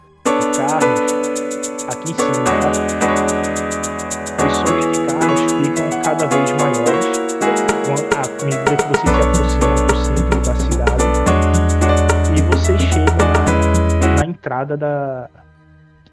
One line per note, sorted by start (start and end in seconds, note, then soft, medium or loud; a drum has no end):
0.25 0.71 B3 medium
0.25 0.71 D4 medium
0.25 0.71 A4 medium
0.25 0.72 C#5 medium
0.25 shaker medium
0.41 shaker soft
0.54 shaker medium
0.69 shaker medium
0.81 1.69 B3 medium
0.81 1.70 D4 medium
0.81 1.70 A4 medium
0.81 1.70 B4 medium
0.81 shaker medium
0.96 shaker medium
1.08 shaker medium
1.24 shaker soft
1.36 shaker medium
1.51 shaker medium
1.63 shaker medium
1.79 shaker medium
1.91 shaker medium
2.06 shaker medium
2.18 2.41 B3 medium
2.18 2.41 D4 medium
2.18 2.41 A4 medium
2.18 2.42 C#5 medium
2.18 shaker medium
2.34 shaker soft
2.46 2.91 E2 medium
2.46 2.53 G3 medium
2.46 2.91 D4 medium
2.46 2.91 F#4 medium
2.46 2.92 C#5 medium
2.46 shaker medium
2.52 2.94 G#3 medium
2.61 shaker soft
2.74 shaker medium
2.89 shaker medium
3.01 3.90 E2 medium
3.01 3.90 G#3 medium
3.01 3.90 D4 medium
3.01 3.90 F#4 medium
3.01 3.09 B4 medium
3.01 shaker medium
3.08 3.93 C#5 medium
3.16 shaker soft
3.29 shaker medium
3.44 shaker soft
3.56 shaker medium
3.71 shaker medium
3.84 shaker medium
3.99 shaker medium
4.11 shaker medium
4.27 shaker medium
4.38 4.61 E2 medium
4.38 4.61 G#3 medium
4.38 4.61 D4 medium
4.38 4.62 F#4 medium
4.38 4.62 C#5 medium
4.38 shaker medium
4.54 shaker medium
4.66 5.11 E3 medium
4.66 5.11 B3 medium
4.66 5.11 E4 medium
4.66 5.12 G#4 medium
4.66 5.12 C#5 medium
4.66 shaker medium
4.82 shaker soft
4.94 shaker medium
5.09 shaker medium
5.21 6.10 E3 medium
5.21 6.10 B3 medium
5.21 6.10 E4 medium
5.21 6.10 G#4 medium
5.21 5.29 B4 medium
5.21 shaker medium
5.29 5.76 C#5 medium
5.37 shaker medium
5.49 shaker loud
5.64 shaker soft
5.76 5.91 C#5 medium
5.76 5.91 E5 medium
5.76 shaker medium
5.91 6.03 F#5 medium
5.91 shaker medium
6.04 6.18 E5 medium
6.04 6.18 G#5 medium
6.04 shaker medium
6.19 6.30 C#5 medium
6.19 6.45 E5 medium
6.19 shaker medium
6.31 6.54 B3 medium
6.31 6.54 F4 medium
6.31 6.54 G#4 medium
6.31 6.54 C#5 medium
6.31 shaker medium
6.47 shaker medium
6.58 6.81 B3 medium
6.58 6.81 F4 medium
6.58 6.82 G#4 medium
6.58 6.82 C#5 medium
6.58 shaker medium
6.74 shaker soft
6.86 7.31 A#3 medium
6.86 7.32 E4 medium
6.86 7.32 F#4 medium
6.86 6.94 C5 medium
6.86 shaker medium
6.94 7.35 C#5 medium
7.02 shaker soft
7.14 shaker medium
7.29 shaker medium
7.41 7.48 G#3 medium
7.41 8.30 E4 medium
7.41 8.30 F#4 medium
7.41 8.31 G#4 medium
7.41 shaker medium
7.47 8.33 A#3 medium
7.57 shaker medium
7.69 cross-stick medium
7.69 shaker loud
7.84 shaker soft
7.97 shaker medium
8.12 cross-stick medium
8.12 shaker medium
8.24 shaker medium
8.39 8.51 A#4 medium
8.39 8.51 C#5 medium
8.39 shaker medium
8.51 8.66 C#5 medium
8.51 8.66 E5 medium
8.51 shaker medium
8.67 8.93 F#5 medium
8.67 cross-stick medium
8.67 shaker medium
8.79 cross-stick medium
8.79 shaker medium
8.94 9.21 F#5 medium
8.94 9.20 A#5 medium
8.94 cross-stick medium
8.94 shaker medium
9.06 11.23 B1 medium
9.06 9.51 B3 medium
9.06 9.52 D4 medium
9.06 9.52 A4 medium
9.06 9.14 B4 medium
9.06 low conga medium
9.06 shaker medium
9.14 9.55 C#5 medium
9.22 shaker soft
9.34 low conga medium
9.34 shaker medium
9.49 shaker medium
9.61 10.50 B3 medium
9.61 10.50 D4 medium
9.61 10.50 A4 medium
9.61 10.51 C#5 medium
9.61 high bongo medium
9.61 shaker medium
9.77 shaker medium
9.89 cross-stick medium
9.89 shaker loud
10.04 shaker soft
10.17 low bongo soft
10.17 low conga medium
10.17 shaker medium
10.32 cross-stick medium
10.32 high bongo medium
10.32 low bongo medium
10.32 shaker medium
10.44 shaker medium
10.60 low bongo medium
10.60 shaker medium
10.72 high bongo medium
10.72 shaker medium
10.87 cross-stick medium
10.87 shaker medium
10.99 11.22 B3 medium
10.99 11.22 D4 medium
10.99 11.22 A4 medium
10.99 11.22 D5 medium
10.99 high bongo medium
10.99 shaker medium
11.14 shaker medium
11.26 13.43 E2 medium
11.26 11.72 G#3 medium
11.26 11.72 D4 medium
11.26 11.72 F#4 medium
11.26 11.72 C#5 medium
11.26 low conga medium
11.26 shaker medium
11.42 shaker soft
11.54 low conga medium
11.54 shaker medium
11.69 shaker medium
11.81 12.70 G#3 medium
11.81 12.70 D4 medium
11.81 12.71 F#4 medium
11.81 11.89 C#5 medium
11.81 high bongo medium
11.81 shaker medium
11.89 12.74 D5 medium
11.97 shaker medium
12.09 cross-stick medium
12.09 shaker loud
12.24 shaker soft
12.36 low bongo medium
12.36 low conga medium
12.36 shaker medium
12.52 cross-stick medium
12.52 high bongo medium
12.52 low bongo medium
12.52 shaker medium
12.64 12.90 E5 medium
12.64 shaker medium
12.80 low bongo medium
12.80 shaker medium
12.92 13.18 F#5 medium
12.92 high bongo medium
12.92 shaker medium
13.07 cross-stick medium
13.07 shaker medium
13.19 13.42 G#3 medium
13.19 13.42 D4 medium
13.19 13.42 F#4 medium
13.19 13.43 D5 medium
13.19 13.45 G#5 medium
13.19 cross-stick medium
13.19 high bongo soft
13.19 shaker medium
13.35 cross-stick medium
13.35 shaker medium
13.46 14.23 E2 medium
13.46 13.92 G#3 medium
13.46 13.92 C#4 medium
13.46 13.92 E4 medium
13.46 13.93 B4 loud
13.46 low conga medium
13.46 shaker medium
13.62 shaker soft
13.74 low conga medium
13.74 shaker medium
13.90 shaker medium
14.01 14.23 G#3 medium
14.01 14.23 C#4 medium
14.01 14.23 E4 medium
14.01 14.23 F#4 medium
14.01 high bongo medium
14.01 shaker medium
14.17 shaker medium